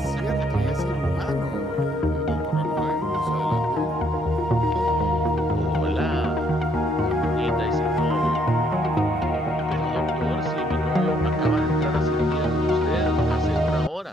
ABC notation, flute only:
X:1
M:4/4
L:1/16
Q:1/4=121
K:Ebm
V:1 name="Flute"
z16 | z2 a2 b4 =c'3 b3 a2 | b12- b2 z2 | z6 a2 g a3 b2 a2 |
b =c'3 b2 a2 g2 f4 z2 | z16 | z12 z2 e2 |]